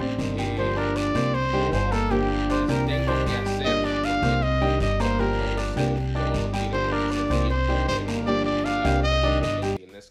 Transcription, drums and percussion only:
0, 0, Header, 1, 2, 480
1, 0, Start_track
1, 0, Key_signature, -2, "minor"
1, 0, Tempo, 384862
1, 718, Time_signature, 4, 2, 24, 8
1, 12180, End_track
2, 0, Start_track
2, 0, Title_t, "Drums"
2, 242, Note_on_c, 9, 73, 68
2, 366, Note_off_c, 9, 73, 0
2, 477, Note_on_c, 9, 73, 68
2, 602, Note_off_c, 9, 73, 0
2, 721, Note_on_c, 9, 74, 63
2, 845, Note_off_c, 9, 74, 0
2, 1196, Note_on_c, 9, 73, 79
2, 1321, Note_off_c, 9, 73, 0
2, 1436, Note_on_c, 9, 73, 76
2, 1561, Note_off_c, 9, 73, 0
2, 1682, Note_on_c, 9, 74, 64
2, 1807, Note_off_c, 9, 74, 0
2, 2158, Note_on_c, 9, 73, 69
2, 2283, Note_off_c, 9, 73, 0
2, 2395, Note_on_c, 9, 73, 71
2, 2520, Note_off_c, 9, 73, 0
2, 2634, Note_on_c, 9, 74, 71
2, 2758, Note_off_c, 9, 74, 0
2, 3115, Note_on_c, 9, 73, 69
2, 3239, Note_off_c, 9, 73, 0
2, 3358, Note_on_c, 9, 73, 76
2, 3483, Note_off_c, 9, 73, 0
2, 3590, Note_on_c, 9, 74, 65
2, 3715, Note_off_c, 9, 74, 0
2, 4073, Note_on_c, 9, 73, 68
2, 4198, Note_off_c, 9, 73, 0
2, 4316, Note_on_c, 9, 73, 68
2, 4441, Note_off_c, 9, 73, 0
2, 4552, Note_on_c, 9, 74, 73
2, 4677, Note_off_c, 9, 74, 0
2, 5034, Note_on_c, 9, 73, 74
2, 5158, Note_off_c, 9, 73, 0
2, 5273, Note_on_c, 9, 73, 70
2, 5398, Note_off_c, 9, 73, 0
2, 5514, Note_on_c, 9, 74, 62
2, 5639, Note_off_c, 9, 74, 0
2, 5992, Note_on_c, 9, 73, 64
2, 6117, Note_off_c, 9, 73, 0
2, 6234, Note_on_c, 9, 73, 74
2, 6358, Note_off_c, 9, 73, 0
2, 6472, Note_on_c, 9, 74, 71
2, 6597, Note_off_c, 9, 74, 0
2, 6953, Note_on_c, 9, 73, 77
2, 7077, Note_off_c, 9, 73, 0
2, 7197, Note_on_c, 9, 73, 74
2, 7322, Note_off_c, 9, 73, 0
2, 7430, Note_on_c, 9, 74, 64
2, 7554, Note_off_c, 9, 74, 0
2, 7908, Note_on_c, 9, 73, 71
2, 8033, Note_off_c, 9, 73, 0
2, 8153, Note_on_c, 9, 73, 76
2, 8277, Note_off_c, 9, 73, 0
2, 8391, Note_on_c, 9, 74, 74
2, 8515, Note_off_c, 9, 74, 0
2, 8874, Note_on_c, 9, 73, 81
2, 8999, Note_off_c, 9, 73, 0
2, 9119, Note_on_c, 9, 73, 77
2, 9243, Note_off_c, 9, 73, 0
2, 9357, Note_on_c, 9, 74, 65
2, 9482, Note_off_c, 9, 74, 0
2, 9839, Note_on_c, 9, 73, 79
2, 9964, Note_off_c, 9, 73, 0
2, 10078, Note_on_c, 9, 73, 80
2, 10203, Note_off_c, 9, 73, 0
2, 10319, Note_on_c, 9, 74, 69
2, 10443, Note_off_c, 9, 74, 0
2, 10796, Note_on_c, 9, 73, 72
2, 10921, Note_off_c, 9, 73, 0
2, 11037, Note_on_c, 9, 73, 76
2, 11162, Note_off_c, 9, 73, 0
2, 11278, Note_on_c, 9, 74, 65
2, 11402, Note_off_c, 9, 74, 0
2, 11761, Note_on_c, 9, 73, 72
2, 11885, Note_off_c, 9, 73, 0
2, 12001, Note_on_c, 9, 73, 75
2, 12126, Note_off_c, 9, 73, 0
2, 12180, End_track
0, 0, End_of_file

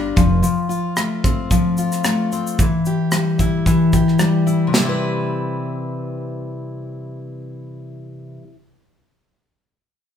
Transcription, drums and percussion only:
0, 0, Header, 1, 2, 480
1, 0, Start_track
1, 0, Key_signature, 0, "major"
1, 0, Tempo, 538117
1, 390, Time_signature, 4, 2, 24, 8
1, 9067, End_track
2, 0, Start_track
2, 0, Title_t, "Drums"
2, 151, Note_on_c, 9, 36, 87
2, 155, Note_on_c, 9, 82, 38
2, 240, Note_off_c, 9, 36, 0
2, 244, Note_off_c, 9, 82, 0
2, 387, Note_on_c, 9, 82, 62
2, 477, Note_off_c, 9, 82, 0
2, 628, Note_on_c, 9, 82, 42
2, 717, Note_off_c, 9, 82, 0
2, 861, Note_on_c, 9, 82, 52
2, 863, Note_on_c, 9, 37, 74
2, 950, Note_off_c, 9, 82, 0
2, 953, Note_off_c, 9, 37, 0
2, 1108, Note_on_c, 9, 36, 75
2, 1115, Note_on_c, 9, 82, 44
2, 1197, Note_off_c, 9, 36, 0
2, 1204, Note_off_c, 9, 82, 0
2, 1345, Note_on_c, 9, 36, 73
2, 1348, Note_on_c, 9, 82, 58
2, 1435, Note_off_c, 9, 36, 0
2, 1437, Note_off_c, 9, 82, 0
2, 1583, Note_on_c, 9, 82, 44
2, 1672, Note_off_c, 9, 82, 0
2, 1713, Note_on_c, 9, 82, 43
2, 1717, Note_on_c, 9, 37, 27
2, 1802, Note_off_c, 9, 82, 0
2, 1806, Note_off_c, 9, 37, 0
2, 1820, Note_on_c, 9, 82, 57
2, 1824, Note_on_c, 9, 37, 81
2, 1909, Note_off_c, 9, 82, 0
2, 1914, Note_off_c, 9, 37, 0
2, 2071, Note_on_c, 9, 82, 39
2, 2160, Note_off_c, 9, 82, 0
2, 2203, Note_on_c, 9, 82, 48
2, 2292, Note_off_c, 9, 82, 0
2, 2310, Note_on_c, 9, 36, 86
2, 2311, Note_on_c, 9, 82, 64
2, 2399, Note_off_c, 9, 36, 0
2, 2400, Note_off_c, 9, 82, 0
2, 2546, Note_on_c, 9, 82, 43
2, 2636, Note_off_c, 9, 82, 0
2, 2779, Note_on_c, 9, 82, 51
2, 2782, Note_on_c, 9, 37, 80
2, 2868, Note_off_c, 9, 82, 0
2, 2871, Note_off_c, 9, 37, 0
2, 3027, Note_on_c, 9, 36, 65
2, 3028, Note_on_c, 9, 82, 42
2, 3116, Note_off_c, 9, 36, 0
2, 3117, Note_off_c, 9, 82, 0
2, 3266, Note_on_c, 9, 36, 67
2, 3271, Note_on_c, 9, 82, 56
2, 3355, Note_off_c, 9, 36, 0
2, 3361, Note_off_c, 9, 82, 0
2, 3506, Note_on_c, 9, 82, 46
2, 3508, Note_on_c, 9, 36, 68
2, 3595, Note_off_c, 9, 82, 0
2, 3597, Note_off_c, 9, 36, 0
2, 3641, Note_on_c, 9, 37, 27
2, 3731, Note_off_c, 9, 37, 0
2, 3737, Note_on_c, 9, 82, 50
2, 3741, Note_on_c, 9, 37, 71
2, 3826, Note_off_c, 9, 82, 0
2, 3831, Note_off_c, 9, 37, 0
2, 3989, Note_on_c, 9, 82, 37
2, 4078, Note_off_c, 9, 82, 0
2, 4227, Note_on_c, 9, 38, 77
2, 4227, Note_on_c, 9, 55, 64
2, 4316, Note_off_c, 9, 38, 0
2, 4316, Note_off_c, 9, 55, 0
2, 9067, End_track
0, 0, End_of_file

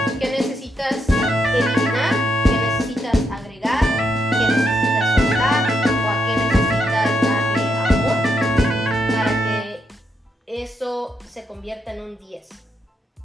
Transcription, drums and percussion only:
0, 0, Header, 1, 2, 480
1, 0, Start_track
1, 0, Key_signature, 3, "major"
1, 0, Tempo, 681818
1, 765, Time_signature, 2, 2, 24, 8
1, 7974, End_track
2, 0, Start_track
2, 0, Title_t, "Drums"
2, 47, Note_on_c, 9, 38, 75
2, 118, Note_off_c, 9, 38, 0
2, 166, Note_on_c, 9, 38, 70
2, 237, Note_off_c, 9, 38, 0
2, 283, Note_on_c, 9, 38, 101
2, 353, Note_off_c, 9, 38, 0
2, 641, Note_on_c, 9, 38, 75
2, 711, Note_off_c, 9, 38, 0
2, 765, Note_on_c, 9, 35, 63
2, 765, Note_on_c, 9, 38, 98
2, 835, Note_off_c, 9, 35, 0
2, 835, Note_off_c, 9, 38, 0
2, 1125, Note_on_c, 9, 38, 78
2, 1195, Note_off_c, 9, 38, 0
2, 1246, Note_on_c, 9, 38, 100
2, 1316, Note_off_c, 9, 38, 0
2, 1487, Note_on_c, 9, 38, 87
2, 1558, Note_off_c, 9, 38, 0
2, 1727, Note_on_c, 9, 35, 68
2, 1727, Note_on_c, 9, 38, 106
2, 1797, Note_off_c, 9, 35, 0
2, 1797, Note_off_c, 9, 38, 0
2, 1969, Note_on_c, 9, 38, 78
2, 2039, Note_off_c, 9, 38, 0
2, 2088, Note_on_c, 9, 38, 69
2, 2158, Note_off_c, 9, 38, 0
2, 2207, Note_on_c, 9, 35, 58
2, 2207, Note_on_c, 9, 38, 99
2, 2277, Note_off_c, 9, 35, 0
2, 2277, Note_off_c, 9, 38, 0
2, 2567, Note_on_c, 9, 38, 74
2, 2638, Note_off_c, 9, 38, 0
2, 2685, Note_on_c, 9, 35, 60
2, 2685, Note_on_c, 9, 38, 93
2, 2756, Note_off_c, 9, 35, 0
2, 2756, Note_off_c, 9, 38, 0
2, 2924, Note_on_c, 9, 38, 25
2, 2994, Note_off_c, 9, 38, 0
2, 3041, Note_on_c, 9, 38, 71
2, 3111, Note_off_c, 9, 38, 0
2, 3159, Note_on_c, 9, 38, 91
2, 3230, Note_off_c, 9, 38, 0
2, 3283, Note_on_c, 9, 38, 27
2, 3353, Note_off_c, 9, 38, 0
2, 3401, Note_on_c, 9, 38, 76
2, 3471, Note_off_c, 9, 38, 0
2, 3641, Note_on_c, 9, 35, 62
2, 3641, Note_on_c, 9, 38, 99
2, 3711, Note_off_c, 9, 35, 0
2, 3711, Note_off_c, 9, 38, 0
2, 3881, Note_on_c, 9, 38, 79
2, 3952, Note_off_c, 9, 38, 0
2, 4002, Note_on_c, 9, 38, 69
2, 4073, Note_off_c, 9, 38, 0
2, 4121, Note_on_c, 9, 38, 106
2, 4191, Note_off_c, 9, 38, 0
2, 4484, Note_on_c, 9, 38, 81
2, 4554, Note_off_c, 9, 38, 0
2, 4606, Note_on_c, 9, 35, 65
2, 4606, Note_on_c, 9, 38, 100
2, 4676, Note_off_c, 9, 35, 0
2, 4676, Note_off_c, 9, 38, 0
2, 4729, Note_on_c, 9, 38, 33
2, 4800, Note_off_c, 9, 38, 0
2, 4848, Note_on_c, 9, 38, 30
2, 4918, Note_off_c, 9, 38, 0
2, 4966, Note_on_c, 9, 38, 79
2, 5036, Note_off_c, 9, 38, 0
2, 5086, Note_on_c, 9, 38, 104
2, 5156, Note_off_c, 9, 38, 0
2, 5205, Note_on_c, 9, 38, 30
2, 5276, Note_off_c, 9, 38, 0
2, 5325, Note_on_c, 9, 38, 81
2, 5396, Note_off_c, 9, 38, 0
2, 5447, Note_on_c, 9, 38, 30
2, 5518, Note_off_c, 9, 38, 0
2, 5563, Note_on_c, 9, 35, 65
2, 5563, Note_on_c, 9, 38, 93
2, 5633, Note_off_c, 9, 35, 0
2, 5633, Note_off_c, 9, 38, 0
2, 5684, Note_on_c, 9, 38, 70
2, 5754, Note_off_c, 9, 38, 0
2, 5805, Note_on_c, 9, 38, 78
2, 5875, Note_off_c, 9, 38, 0
2, 5925, Note_on_c, 9, 38, 74
2, 5996, Note_off_c, 9, 38, 0
2, 6043, Note_on_c, 9, 35, 60
2, 6043, Note_on_c, 9, 38, 107
2, 6113, Note_off_c, 9, 35, 0
2, 6113, Note_off_c, 9, 38, 0
2, 6287, Note_on_c, 9, 38, 33
2, 6357, Note_off_c, 9, 38, 0
2, 6400, Note_on_c, 9, 38, 85
2, 6470, Note_off_c, 9, 38, 0
2, 6522, Note_on_c, 9, 38, 85
2, 6592, Note_off_c, 9, 38, 0
2, 7974, End_track
0, 0, End_of_file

